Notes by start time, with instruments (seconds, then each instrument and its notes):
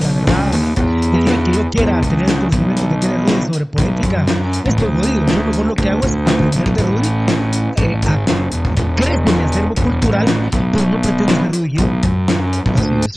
0.01 fingered electric bass B1, open hi-hat
0.27 fingered electric bass C#2, kick, snare, open hi-hat
0.52 fingered electric bass D#2, open hi-hat
0.76 fingered electric bass E2, kick, closed hi-hat
1.02 closed hi-hat
1.27 snare, closed hi-hat
1.53 closed hi-hat
1.78 fingered electric bass E2, kick, closed hi-hat
2.03 fingered electric bass C#2, kick, closed hi-hat
2.28 snare, closed hi-hat
2.52 fingered electric bass B1, kick, closed hi-hat
2.77 closed hi-hat
3.02 closed hi-hat
3.28 snare, closed hi-hat
3.53 closed hi-hat
3.78 fingered electric bass B1, kick, closed hi-hat
4.03 fingered electric bass F#2, kick, closed hi-hat
4.27 snare, closed hi-hat
4.53 closed hi-hat
4.66 fingered electric bass A1, kick
4.78 fingered electric bass D2, kick, closed hi-hat
5.03 closed hi-hat
5.28 snare, closed hi-hat
5.53 closed hi-hat
5.78 fingered electric bass D2, kick, closed hi-hat
6.02 fingered electric bass D2, kick, closed hi-hat
6.27 snare, closed hi-hat
6.52 fingered electric bass B1, closed hi-hat
6.66 kick
6.78 fingered electric bass A1, kick, closed hi-hat
7.03 closed hi-hat
7.28 snare, closed hi-hat
7.53 closed hi-hat
7.77 fingered electric bass A1, kick, closed hi-hat
8.02 fingered electric bass G#1, kick, snare, closed hi-hat
8.27 fingered electric bass F#1, snare, closed hi-hat
8.52 fingered electric bass E1, closed hi-hat
8.65 kick
8.77 fingered electric bass E1, kick, closed hi-hat
9.02 closed hi-hat
9.27 snare, closed hi-hat
9.52 closed hi-hat
9.76 fingered electric bass E1, kick, closed hi-hat
10.02 fingered electric bass A1, kick, closed hi-hat
10.27 snare, closed hi-hat
10.52 fingered electric bass B1, kick, closed hi-hat
10.78 closed hi-hat
11.03 closed hi-hat
11.28 snare, closed hi-hat
11.53 closed hi-hat
11.78 fingered electric bass B1, kick, closed hi-hat
12.03 fingered electric bass F#2, kick, closed hi-hat
12.28 snare, closed hi-hat
12.53 closed hi-hat
12.66 fingered electric bass B1, kick
12.77 fingered electric bass D2, kick, closed hi-hat
13.02 closed hi-hat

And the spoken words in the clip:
la verdad. El día que yo quiera tener el conocimiento que tiene Rudy sobre política, estoy jodido. Yo mejor lo que hago es aprender de Rudy, eh, a- crece mi acervo cultural, pero no pretendo ser Rudy Girón. Así es,